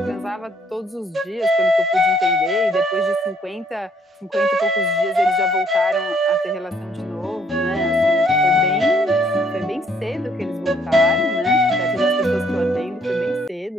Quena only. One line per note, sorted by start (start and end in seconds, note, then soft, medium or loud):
1.15 1.21 C#5 medium
1.41 1.95 E5 medium
1.94 2.18 F#5 medium
2.19 2.44 F#5 medium
2.45 2.70 E5 medium
2.72 3.28 D5 medium
4.33 4.62 C#5 medium
4.60 5.12 E5 medium
5.14 5.62 F#5 medium
5.66 5.94 E5 medium
5.93 6.51 D5 medium
7.50 7.77 C#5 medium
7.75 8.27 E5 medium
8.26 8.78 F#5 medium
8.79 9.04 E5 medium
9.07 9.62 D5 medium
10.66 10.72 C#5 medium
10.92 11.41 E5 medium
11.44 11.71 F#5 medium
11.70 11.96 E5 medium
11.96 12.25 D5 medium
12.23 12.82 B4 medium